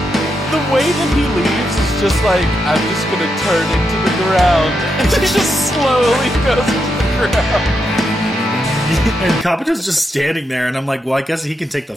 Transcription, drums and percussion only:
0.14 snare loud
0.14 open hi-hat medium
0.79 open hi-hat medium
1.12 kick medium
1.45 snare loud
1.45 open hi-hat medium
1.78 kick medium
2.10 kick loud
2.10 open hi-hat medium
2.43 kick medium
2.75 snare loud
2.75 open hi-hat medium
3.41 open hi-hat medium
3.73 kick medium
4.06 snare loud
4.06 open hi-hat medium
4.39 kick loud
4.39 crash medium
5.04 kick medium
5.37 snare loud
5.37 open hi-hat medium
6.02 open hi-hat medium
6.35 kick medium
6.67 snare loud
6.67 open hi-hat medium
7.00 kick medium
7.33 kick loud
7.33 crash medium
7.66 kick medium
7.98 snare loud
7.98 open hi-hat medium
8.64 open hi-hat medium
8.97 kick medium
9.29 snare loud
9.29 open hi-hat medium

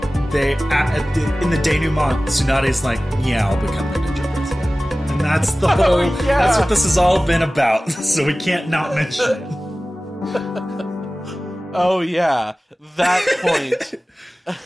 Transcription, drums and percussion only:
0.02 cross-stick medium
0.02 shaker medium
0.15 kick medium
0.15 shaker medium
0.31 high agogo medium
0.31 shaker medium
0.42 cross-stick loud
0.42 shaker medium
0.59 high agogo medium
0.59 shaker medium
0.71 cross-stick medium
0.71 shaker medium
0.87 mid tom medium
0.87 shaker medium
0.99 shaker medium
1.15 mid tom loud
1.15 shaker loud
1.27 kick loud
1.27 shaker medium
1.43 high agogo medium
1.43 shaker medium
1.55 shaker soft
1.71 kick loud
1.71 cross-stick loud
1.71 high agogo medium
1.71 shaker loud
1.83 shaker medium
2.00 shaker medium
2.10 kick loud
2.10 cross-stick medium
2.10 high agogo medium
2.10 shaker medium
2.27 cross-stick loud
2.27 shaker medium
2.39 kick medium
2.39 shaker medium
2.55 high agogo medium
2.55 shaker medium
2.67 kick medium
2.67 cross-stick loud
2.67 shaker medium
2.84 high agogo medium
2.84 shaker loud
2.95 shaker medium
3.11 mid tom medium
3.11 shaker medium
3.23 shaker medium
3.39 mid tom loud
3.39 shaker loud
3.51 kick loud
3.51 shaker medium
3.67 high agogo medium
3.67 shaker medium
3.79 shaker soft
3.95 kick loud
3.95 cross-stick loud
3.95 high agogo medium
3.95 shaker loud
4.07 shaker medium
4.24 shaker medium
4.35 high agogo medium
4.35 shaker medium
4.51 cross-stick medium
4.51 shaker medium
4.63 kick medium
4.63 shaker medium
4.79 high agogo medium
4.79 shaker medium
4.91 cross-stick loud
4.91 shaker medium
5.08 high agogo medium
5.08 shaker loud
5.20 cross-stick medium
5.20 shaker medium
5.36 mid tom medium
5.36 shaker medium
5.48 shaker medium
5.64 mid tom loud
5.64 shaker loud
5.75 kick loud
5.75 shaker medium
5.92 high agogo medium
5.92 shaker medium
6.04 shaker soft
6.20 kick loud
6.20 cross-stick loud
6.20 high agogo medium
6.20 shaker loud
6.31 shaker medium
6.48 shaker medium
6.59 kick medium
6.59 cross-stick medium
6.59 high agogo medium
6.59 shaker medium
6.76 cross-stick medium
6.76 shaker medium
6.88 kick medium
6.88 shaker medium
7.04 high agogo medium
7.04 shaker medium
7.15 kick medium
7.15 cross-stick loud
7.15 open hi-hat medium
7.15 shaker medium
7.32 high agogo medium
7.32 shaker loud

